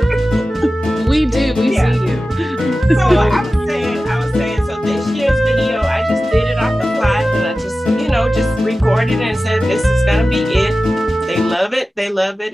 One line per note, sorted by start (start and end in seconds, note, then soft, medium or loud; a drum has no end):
0.00 0.34 A1 loud
0.00 0.44 B4 loud
0.00 0.47 B4 loud
0.00 kick medium
0.17 snare soft
0.31 0.48 E3 medium
0.31 0.49 A3 medium
0.31 0.49 C4 medium
0.31 0.49 E4 medium
0.31 snare soft
0.47 1.31 A4 medium
0.47 0.52 B4 medium
0.47 0.55 B4 soft
0.54 0.87 E2 medium
0.54 1.33 A4 medium
0.54 snare soft
0.83 1.01 E3 medium
0.83 1.01 A3 medium
0.83 1.01 C4 medium
0.83 1.02 E4 medium
0.83 snare soft
0.95 snare soft
1.07 1.50 A1 medium
1.07 kick loud
1.33 1.50 E3 medium
1.33 1.50 A3 medium
1.33 1.50 C4 medium
1.33 1.51 E4 medium
1.33 snare soft
1.55 1.72 E3 medium
1.55 1.73 A3 medium
1.55 1.73 C4 medium
1.55 1.73 E4 medium
1.55 snare soft
1.67 snare soft
1.76 2.10 B1 medium
1.76 2.04 A4 medium
1.76 2.07 A4 medium
1.76 kick medium
1.92 snare soft
2.06 2.24 D#3 medium
2.06 2.24 F#3 medium
2.06 2.25 B3 medium
2.06 2.25 D#4 medium
2.06 2.30 G#4 medium
2.06 2.31 G#4 medium
2.06 snare soft
2.29 2.62 F#2 medium
2.29 2.59 A4 medium
2.29 2.61 A4 loud
2.29 snare soft
2.57 2.76 D#3 medium
2.57 2.76 F#3 medium
2.57 2.77 B3 medium
2.57 2.77 D#4 medium
2.57 2.82 B4 medium
2.57 2.83 B4 medium
2.57 snare soft
2.71 snare soft
2.80 3.25 B1 medium
2.80 3.08 C5 medium
2.80 kick medium
3.07 3.25 D#3 medium
3.07 3.25 F#3 medium
3.07 3.25 B3 medium
3.07 3.26 D#4 medium
3.07 3.29 B4 medium
3.07 snare soft
3.30 3.47 D#3 medium
3.30 3.47 F#3 medium
3.30 3.48 B3 medium
3.30 3.48 D#4 medium
3.30 3.52 A4 medium
3.30 3.54 A4 medium
3.30 snare soft
3.43 snare soft
3.50 3.85 E2 loud
3.50 4.04 G#4 medium
3.50 4.07 G#4 medium
3.50 kick medium
3.68 snare soft
3.82 4.00 E3 medium
3.82 4.00 G#3 medium
3.82 4.00 B3 medium
3.82 4.00 E4 medium
3.82 snare soft
3.94 snare soft
4.03 4.37 B1 medium
4.03 4.34 A4 medium
4.03 4.32 A4 medium
4.03 snare soft
4.20 snare soft
4.33 4.51 E3 medium
4.33 4.52 G#3 medium
4.33 4.52 B3 medium
4.33 4.52 E4 medium
4.33 4.58 B4 medium
4.33 4.56 B4 medium
4.33 snare soft
4.46 snare soft
4.56 5.00 E2 medium
4.56 5.11 G#4 medium
4.56 kick medium
4.83 5.00 E3 medium
4.83 5.00 G#3 soft
4.83 5.01 B3 soft
4.83 5.01 E4 medium
4.83 snare soft
4.96 snare soft
5.05 5.22 E3 medium
5.05 5.22 G#3 medium
5.05 5.23 B3 medium
5.05 5.23 E4 medium
5.05 snare soft
5.18 snare soft
5.26 5.60 A1 medium
5.26 5.76 C5 medium
5.26 5.78 C5 loud
5.26 kick medium
5.44 snare soft
5.56 5.74 E3 medium
5.56 5.75 A3 medium
5.56 5.75 C4 medium
5.56 5.75 E4 medium
5.56 snare soft
5.77 6.33 E5 loud
5.77 6.32 E5 loud
5.81 6.13 E2 medium
5.81 snare soft
6.08 6.27 E3 medium
6.08 6.27 A3 medium
6.08 6.27 C4 medium
6.08 6.27 E4 medium
6.23 snare soft
6.30 6.76 A1 medium
6.30 6.80 D#5 loud
6.30 6.81 D#5 loud
6.30 kick medium
6.59 6.76 E3 soft
6.59 6.76 A3 medium
6.59 6.76 C4 medium
6.59 6.77 E4 medium
6.59 snare soft
6.80 6.98 E3 medium
6.80 6.98 A3 medium
6.80 6.99 C4 medium
6.80 6.99 E4 medium
6.80 7.02 E5 loud
6.80 7.04 E5 medium
6.80 snare soft
6.94 snare soft
7.02 7.36 A1 medium
7.02 7.11 C5 medium
7.02 7.14 C5 loud
7.02 kick medium
7.12 7.21 B4 medium
7.18 7.55 C5 loud
7.18 7.56 C5 loud
7.18 snare soft
7.32 7.50 E3 medium
7.32 7.51 A3 medium
7.32 7.51 C4 medium
7.32 7.51 E4 medium
7.32 snare soft
7.54 7.87 E2 medium
7.54 8.04 B4 medium
7.54 8.10 B4 medium
7.54 snare soft
7.85 8.03 E3 medium
7.85 8.03 A3 medium
7.85 8.03 C4 medium
7.85 8.04 E4 medium
7.85 snare soft
7.98 snare soft
8.08 8.51 A1 medium
8.08 8.57 C5 medium
8.08 kick medium
8.35 8.52 E3 medium
8.35 8.52 A3 soft
8.35 8.52 C4 medium
8.35 8.52 E4 medium
8.35 snare soft
8.57 8.74 E3 medium
8.57 8.74 A3 medium
8.57 8.74 C4 medium
8.57 8.75 E4 medium
8.57 snare soft
8.69 snare soft
8.79 9.11 B1 medium
8.79 9.08 A4 medium
8.79 kick medium
8.83 9.13 A4 loud
8.95 snare soft
9.08 9.26 D#3 medium
9.08 9.26 F#3 medium
9.08 9.26 B3 medium
9.08 9.27 D#4 medium
9.08 9.35 G#4 medium
9.08 9.34 G#4 medium
9.08 snare soft
9.32 9.63 F#2 medium
9.32 9.62 A4 medium
9.32 9.63 A4 medium
9.32 snare soft
9.60 9.78 D#3 medium
9.60 9.78 F#3 medium
9.60 9.79 B3 medium
9.60 9.79 D#4 medium
9.60 9.84 B4 loud
9.60 9.85 B4 medium
9.60 snare soft
9.74 snare soft
9.83 10.26 B1 medium
9.83 10.13 C5 loud
9.83 10.10 C5 medium
9.83 kick medium
10.10 10.27 D#3 medium
10.10 10.27 F#3 soft
10.10 10.28 B3 medium
10.10 10.28 D#4 medium
10.10 10.57 B4 loud
10.10 10.56 B4 medium
10.10 snare soft
10.32 10.49 D#3 medium
10.32 10.49 F#3 medium
10.32 10.50 B3 medium
10.32 10.50 D#4 medium
10.32 snare soft
10.44 snare soft
10.55 10.86 A1 medium
10.55 11.55 A4 medium
10.55 11.55 A4 loud
10.55 kick medium
10.70 snare soft
10.83 11.01 E3 medium
10.83 11.01 A3 medium
10.83 11.02 C4 medium
10.83 11.02 E4 medium
10.83 snare soft
10.96 snare soft
11.07 11.39 E2 medium
11.07 snare soft
11.21 snare soft
11.35 11.53 E3 medium
11.35 11.53 A3 medium
11.35 11.54 C4 medium
11.35 11.54 E4 loud
11.35 snare soft
11.48 snare soft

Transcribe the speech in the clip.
we do. We Yeah. see you. so I was saying, I was saying, so this year's video, I just did it off the fly, and I just, you know, just recorded and said, "This is gonna be it." If they love it, they love it.